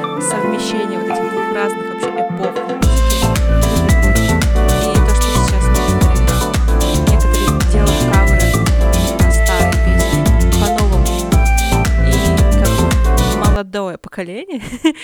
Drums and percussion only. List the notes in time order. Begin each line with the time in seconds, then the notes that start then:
0.31 cowbell
2.03 cowbell
2.43 cowbell
2.56 cowbell
2.69 cowbell
2.82 kick, closed hi-hat, crash, cabasa
2.96 cabasa
3.10 open hi-hat, cabasa
3.23 closed hi-hat, cabasa
3.36 kick, clap, closed hi-hat, cabasa
3.61 open hi-hat, cabasa
3.76 closed hi-hat, cabasa
3.89 kick, closed hi-hat, cabasa
4.03 cabasa
4.16 open hi-hat, cabasa
4.29 closed hi-hat, cabasa
4.42 kick, clap, closed hi-hat, cabasa
4.56 closed hi-hat
4.69 open hi-hat, cabasa
4.81 closed hi-hat, cabasa
4.95 kick, closed hi-hat, cabasa
5.09 cabasa
5.21 open hi-hat, cabasa
5.35 closed hi-hat, cabasa
5.48 kick, clap, closed hi-hat, cabasa
5.74 open hi-hat, cabasa
5.88 closed hi-hat, cabasa
6.01 kick, closed hi-hat, cabasa
6.16 cabasa
6.27 open hi-hat, cabasa
6.41 closed hi-hat, cabasa
6.54 kick, clap, closed hi-hat, cabasa
6.68 closed hi-hat
6.81 open hi-hat, cabasa
6.94 closed hi-hat, cabasa
7.07 kick, closed hi-hat, cabasa
7.20 cabasa
7.34 open hi-hat, cabasa
7.48 closed hi-hat, cabasa
7.60 kick, clap, closed hi-hat, cabasa
7.86 open hi-hat, cabasa
8.00 closed hi-hat, cabasa
8.13 kick, closed hi-hat, cabasa
8.27 cabasa
8.40 open hi-hat, cabasa
8.53 closed hi-hat, cabasa
8.66 kick, clap, closed hi-hat, cabasa
8.81 closed hi-hat
8.93 open hi-hat, cabasa
9.07 closed hi-hat, cabasa
9.19 kick, closed hi-hat, cabasa
9.33 cabasa
9.46 open hi-hat, cabasa
9.59 closed hi-hat, cabasa
9.73 kick, clap, closed hi-hat, cabasa
10.00 open hi-hat, cabasa
10.12 closed hi-hat, cabasa
10.26 kick, closed hi-hat, cabasa
10.41 cabasa
10.52 open hi-hat, cabasa
10.65 closed hi-hat, cabasa
10.79 kick, clap, closed hi-hat, cabasa
10.92 closed hi-hat
11.05 open hi-hat, cabasa
11.19 closed hi-hat, cabasa
11.32 kick, closed hi-hat, cabasa
11.46 cabasa
11.58 open hi-hat, cabasa
11.72 closed hi-hat, cabasa
11.85 kick, clap, closed hi-hat, cabasa
12.11 open hi-hat, cabasa
12.25 closed hi-hat, cabasa
12.37 kick, closed hi-hat, cabasa
12.52 cabasa
12.65 open hi-hat, cabasa
12.78 closed hi-hat, cabasa
12.91 kick, clap, closed hi-hat, cabasa
13.04 closed hi-hat
13.18 open hi-hat, cabasa
13.31 closed hi-hat, cabasa
13.44 kick, closed hi-hat, cabasa